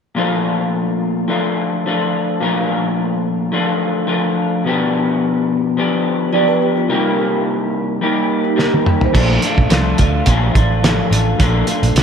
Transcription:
0.15 1.28 A#2 medium
0.15 1.27 F3 medium
0.15 1.27 A3 medium
0.15 1.29 D4 medium
0.15 1.30 F4 medium
1.28 1.86 F3 medium
1.28 1.84 A3 medium
1.28 1.87 D4 medium
1.28 1.87 F4 medium
1.86 2.41 F3 medium
1.86 2.41 A3 medium
1.86 2.42 D4 medium
1.86 2.43 F4 medium
2.41 3.53 A#2 medium
2.41 3.51 F3 medium
2.41 3.52 A3 medium
2.41 3.53 D4 medium
2.41 3.54 F4 medium
3.52 4.07 F3 medium
3.52 4.06 A3 medium
3.52 4.08 D4 medium
3.52 4.09 F4 medium
4.07 4.66 F3 medium
4.07 4.64 A3 medium
4.07 4.67 D4 medium
4.07 4.67 F4 medium
4.64 5.77 B2 medium
4.64 5.76 F3 medium
4.64 5.77 B3 medium
4.64 5.77 D4 medium
4.64 5.79 G4 medium
5.77 6.31 F3 medium
5.77 6.32 B3 medium
5.77 6.33 D4 medium
5.77 6.34 G4 medium
6.33 6.89 F3 medium
6.33 6.89 B3 medium
6.33 6.90 D4 medium
6.33 6.91 G4 medium
6.33 6.48 D5 medium
6.48 6.60 B4 medium
6.62 6.77 G4 medium
6.77 7.04 F4 medium
6.88 8.01 C3 medium
6.88 8.00 G3 medium
6.88 8.02 A#3 medium
6.88 8.02 D#4 medium
6.88 8.02 G4 medium
8.01 8.55 G3 medium
8.01 8.57 A#3 medium
8.01 8.57 D#4 medium
8.01 8.57 G4 medium
8.44 8.57 D#4 medium
8.56 9.13 G3 medium
8.56 9.13 A#3 medium
8.56 9.14 D#4 medium
8.56 8.73 G4 medium
8.56 9.14 G4 medium
8.56 snare medium
8.74 9.01 A#4 medium
8.74 high tom medium
8.86 mid tom medium
9.01 9.29 C5 medium
9.01 floor tom medium
9.13 9.37 A#1 medium
9.13 9.42 A#2 medium
9.13 9.42 F3 medium
9.13 9.42 A3 medium
9.13 9.42 D4 medium
9.13 9.41 F4 medium
9.13 kick loud
9.13 crash medium
9.42 9.69 A3 soft
9.42 9.70 D4 medium
9.42 9.70 F4 medium
9.42 closed hi-hat medium
9.57 9.68 A#1 medium
9.57 kick medium
9.69 9.93 C2 medium
9.69 9.98 F3 medium
9.69 9.99 A3 medium
9.69 9.98 D4 medium
9.69 9.97 F4 medium
9.69 snare loud
9.69 closed hi-hat medium
9.98 10.21 D2 medium
9.98 10.26 A3 soft
9.98 10.27 D4 soft
9.98 10.26 F4 medium
9.98 kick medium
9.98 closed hi-hat medium
10.26 10.49 A#1 medium
10.26 10.55 A#2 medium
10.26 10.55 F3 medium
10.26 10.55 A3 medium
10.26 10.54 D4 medium
10.26 10.52 F4 medium
10.26 kick medium
10.26 closed hi-hat medium
10.54 11.00 A1 medium
10.54 10.83 A3 soft
10.54 10.83 D4 medium
10.54 10.82 F4 soft
10.54 kick medium
10.54 closed hi-hat medium
10.83 11.11 F3 medium
10.83 11.12 A3 medium
10.83 11.11 D4 medium
10.83 11.10 F4 medium
10.83 snare loud
10.83 closed hi-hat medium
11.11 11.33 A1 medium
11.11 11.39 A3 soft
11.11 11.40 D4 soft
11.11 11.39 F4 medium
11.11 closed hi-hat medium
11.39 11.62 A#1 medium
11.39 11.67 A#2 medium
11.39 11.67 F3 medium
11.39 11.68 A3 medium
11.39 11.67 D4 medium
11.39 11.67 F4 medium
11.39 kick loud
11.39 closed hi-hat medium
11.67 11.95 A3 soft
11.67 11.96 D4 soft
11.67 11.96 F4 soft
11.67 closed hi-hat medium
11.83 11.93 A#1 loud
11.83 closed hi-hat soft
11.95 12.03 C2 medium
11.95 12.03 F3 medium
11.95 12.03 A3 medium
11.95 12.03 D4 medium
11.95 12.03 F4 medium
11.95 snare loud
11.95 closed hi-hat medium

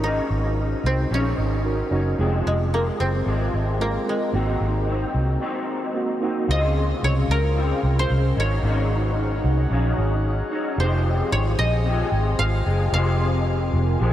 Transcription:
0.00 0.19 G#1 medium
0.00 1.09 G#2 medium
0.00 1.10 C#3 medium
0.00 0.68 A#3 medium
0.00 0.62 C#4 medium
0.00 0.92 C#4 medium
0.00 0.62 D#4 medium
0.00 2.38 D#4 medium
0.00 0.63 F#4 medium
0.00 0.63 A#4 medium
0.05 1.10 F#3 medium
0.05 1.11 C#4 medium
0.05 1.12 D#4 medium
0.30 0.73 G#1 medium
0.84 1.05 C2 medium
0.84 1.20 C4 medium
1.11 1.32 A#1 medium
1.11 1.92 G#2 medium
1.11 1.92 C#3 medium
1.11 1.92 F#3 medium
1.11 1.92 C#4 medium
1.11 3.06 C#4 loud
1.11 1.90 D#4 medium
1.38 1.81 G#1 medium
1.64 1.84 C#4 medium
1.64 1.84 D#4 medium
1.64 1.85 F#4 medium
1.64 1.85 A#4 medium
1.91 2.13 F#1 medium
1.91 2.19 F#3 soft
1.91 2.11 C#4 medium
1.91 2.19 C#4 soft
1.91 2.18 D#4 medium
1.91 2.11 D#4 medium
1.91 2.12 F#4 medium
1.91 2.12 C#5 medium
2.18 2.40 F1 loud
2.18 2.72 F2 medium
2.18 2.70 C3 medium
2.18 2.71 F3 medium
2.18 2.97 G#3 medium
2.18 2.73 G#3 loud
2.18 2.97 C4 medium
2.18 2.74 C4 medium
2.18 2.97 F4 medium
2.18 2.98 G#4 medium
2.46 2.89 F1 medium
2.46 2.54 G#3 medium
2.71 3.25 C3 soft
2.71 3.26 F3 medium
2.71 3.28 G#3 medium
2.71 2.81 A#3 medium
2.71 3.29 C4 medium
3.00 3.21 F#1 medium
3.00 5.60 C4 loud
3.25 3.48 G#1 medium
3.25 4.33 F2 medium
3.25 4.34 C3 medium
3.25 4.34 F3 medium
3.25 4.35 G#3 medium
3.30 4.35 C4 medium
3.54 3.96 G#1 medium
3.79 3.99 G#3 medium
3.79 6.60 A#3 medium
3.79 4.00 C4 medium
3.79 4.00 F4 medium
3.79 4.00 A#4 medium
4.06 4.26 G#3 medium
4.06 4.39 G#3 medium
4.06 4.27 C4 medium
4.06 4.27 F4 medium
4.06 4.27 G#4 medium
4.32 4.55 G#1 medium
4.32 4.87 G#2 medium
4.32 4.85 D#3 medium
4.32 4.87 F#3 medium
4.32 5.11 A#3 medium
4.32 5.12 C4 medium
4.32 4.89 C4 medium
4.32 5.12 D#4 medium
4.32 5.12 F#4 medium
4.36 4.89 D#4 medium
4.60 5.04 G#1 medium
4.87 5.40 D#3 medium
4.87 5.40 F#3 medium
4.87 5.42 C4 medium
4.87 5.41 D#4 medium
5.14 5.36 C2 medium
5.40 6.22 G#2 medium
5.40 6.22 D#3 medium
5.40 6.22 F#3 medium
5.40 6.23 C4 medium
5.40 6.20 D#4 medium
5.94 6.14 A#3 medium
5.94 6.15 C4 medium
5.94 6.15 D#4 medium
5.94 6.15 F#4 medium
6.21 6.49 F#3 soft
6.21 6.41 A#3 medium
6.21 6.41 C4 medium
6.21 6.49 C4 soft
6.21 6.49 D#4 soft
6.21 6.42 D#4 medium
6.21 6.42 F#4 medium
6.48 6.92 C#2 loud
6.48 7.54 C#3 medium
6.48 8.35 C#3 medium
6.48 7.56 G#3 medium
6.48 7.56 C4 medium
6.48 14.12 G#4 medium
6.48 8.35 C5 medium
6.48 8.05 D#5 loud
6.48 8.35 F5 medium
6.52 7.57 F4 medium
7.03 7.24 C2 medium
7.03 7.11 C#5 medium
7.28 7.72 C#2 loud
7.28 9.15 A#4 medium
7.55 8.36 C#3 medium
7.55 8.39 G#3 medium
7.55 8.37 C4 medium
7.55 8.36 F4 medium
7.83 8.05 C2 medium
7.99 8.46 C5 medium
8.10 8.32 C2 loud
8.36 8.58 G#1 loud
8.36 8.64 F#3 soft
8.36 8.64 C#4 medium
8.36 8.63 D#4 medium
8.36 10.76 D#4 medium
8.36 10.76 C#5 medium
8.36 10.05 C#5 medium
8.36 10.76 F#5 medium
8.62 9.40 G#1 loud
8.62 9.70 G#2 medium
8.62 9.68 C#3 medium
8.62 9.70 F#3 medium
8.62 9.71 C#4 medium
8.67 9.72 D#4 medium
9.44 9.66 C2 medium
9.70 9.92 A#1 loud
9.70 10.51 C#3 medium
9.70 10.51 F#3 medium
9.70 10.51 C#4 medium
9.70 10.50 D#4 medium
9.98 10.41 G#1 medium
10.51 10.80 F#3 medium
10.51 10.79 C#4 medium
10.51 10.78 D#4 medium
10.78 11.21 F1 loud
10.78 11.86 F2 medium
10.78 11.84 C3 medium
10.78 11.86 F3 medium
10.78 11.87 G#3 medium
10.78 14.12 F4 medium
10.78 12.91 C5 medium
10.78 11.38 C5 medium
10.78 14.12 G#5 medium
10.82 11.88 C4 medium
11.32 11.54 G#1 loud
11.32 11.40 C#5 medium
11.59 12.02 A#1 loud
11.59 13.13 D#5 loud
11.85 12.66 C3 medium
11.85 12.68 F3 medium
11.85 12.67 G#3 medium
11.85 12.65 C4 medium
12.12 12.34 G#1 medium
12.39 12.61 G#1 loud
12.39 12.93 F5 loud
12.65 12.88 F#1 medium
12.65 12.93 F3 soft
12.65 12.94 G#3 medium
12.65 12.93 C4 medium
12.91 13.69 F1 loud
12.91 14.00 F2 medium
12.91 13.98 C3 medium
12.91 14.00 F3 medium
12.91 14.12 A#4 medium
12.91 14.12 F5 medium
12.95 14.01 G#3 medium
12.95 14.02 C4 medium
13.73 13.95 F1 medium
13.99 14.12 A#1 loud
13.99 14.12 C3 medium
13.99 14.12 F3 medium
13.99 14.12 G#3 medium
13.99 14.12 C4 medium

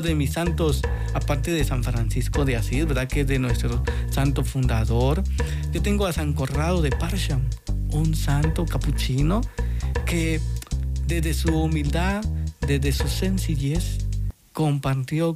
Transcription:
0.06 0.31 D#2 loud
0.06 closed hi-hat medium
0.31 closed hi-hat medium
0.46 0.69 D2 medium
0.46 cross-stick medium
0.46 closed hi-hat medium
0.69 0.83 C2 medium
0.69 closed hi-hat medium
0.83 1.43 A1 medium
0.83 kick loud
0.83 cross-stick loud
0.83 closed hi-hat medium
1.08 closed hi-hat medium
1.21 closed hi-hat loud
1.44 closed hi-hat medium
1.59 2.33 G1 loud
1.59 closed hi-hat medium
1.83 closed hi-hat medium
1.97 closed hi-hat medium
2.21 closed hi-hat soft
2.34 2.71 G1 medium
2.34 kick loud
2.34 cross-stick loud
2.34 closed hi-hat loud
2.59 closed hi-hat medium
2.73 2.97 A1 loud
2.73 closed hi-hat medium
2.97 closed hi-hat soft
3.10 3.35 G1 medium
3.10 closed hi-hat medium
3.35 closed hi-hat medium
3.49 3.72 A#1 medium
3.49 cross-stick medium
3.49 closed hi-hat medium
3.72 3.87 C2 medium
3.72 closed hi-hat medium
3.87 4.47 A#1 medium
3.87 kick medium
3.87 cross-stick loud
3.87 closed hi-hat medium
4.12 closed hi-hat medium
4.25 closed hi-hat loud
4.48 closed hi-hat medium
4.63 5.37 C2 loud
4.63 closed hi-hat medium
4.87 closed hi-hat medium
5.01 closed hi-hat medium
5.25 closed hi-hat soft
5.38 5.76 D2 loud
5.38 kick loud
5.38 cross-stick loud
5.38 closed hi-hat loud
5.63 closed hi-hat medium
5.78 6.01 C2 loud
5.78 closed hi-hat medium
6.02 closed hi-hat soft
6.14 6.39 D#2 loud
6.14 closed hi-hat medium
6.39 closed hi-hat medium
6.54 6.77 D2 loud
6.54 cross-stick medium
6.54 closed hi-hat medium
6.77 6.91 C2 loud
6.77 closed hi-hat medium
6.91 7.51 A1 medium
6.91 kick loud
6.91 cross-stick loud
6.91 closed hi-hat medium
7.16 closed hi-hat medium
7.30 closed hi-hat medium
7.52 closed hi-hat medium
7.67 8.41 G1 loud
7.67 closed hi-hat medium
7.92 closed hi-hat medium
8.05 closed hi-hat medium
8.30 closed hi-hat soft
8.43 8.80 G1 medium
8.43 kick loud
8.43 cross-stick loud
8.43 closed hi-hat medium
8.67 closed hi-hat medium
8.81 9.05 A1 loud
8.81 closed hi-hat medium
9.06 closed hi-hat soft
9.18 9.43 G1 medium
9.18 closed hi-hat medium
9.43 closed hi-hat medium
9.58 9.81 A#1 medium
9.58 cross-stick medium
9.58 closed hi-hat medium
9.80 9.95 C2 medium
9.80 closed hi-hat medium
9.95 10.55 A#1 medium
9.95 kick medium
9.95 cross-stick loud
9.95 closed hi-hat medium
10.20 closed hi-hat medium
10.34 open hi-hat medium
10.56 closed hi-hat medium
10.71 11.44 C2 loud
10.71 closed hi-hat medium
10.96 closed hi-hat medium
11.09 closed hi-hat medium
11.34 closed hi-hat soft
11.47 11.84 D2 loud
11.47 kick loud
11.47 cross-stick loud
11.47 closed hi-hat loud
11.72 closed hi-hat medium
11.86 12.09 C2 loud
11.86 closed hi-hat medium
12.10 closed hi-hat soft
12.22 12.47 D#2 medium
12.22 closed hi-hat medium
12.47 closed hi-hat medium
12.62 12.85 D2 medium
12.62 cross-stick medium
12.62 closed hi-hat medium
12.85 12.99 C2 medium
12.85 closed hi-hat medium
13.00 13.59 A1 loud
13.00 kick medium
13.00 cross-stick loud
13.00 closed hi-hat medium
13.24 closed hi-hat medium
13.38 closed hi-hat loud
13.60 closed hi-hat medium
13.75 14.31 G1 loud
13.75 closed hi-hat medium
14.00 closed hi-hat medium
14.13 closed hi-hat medium

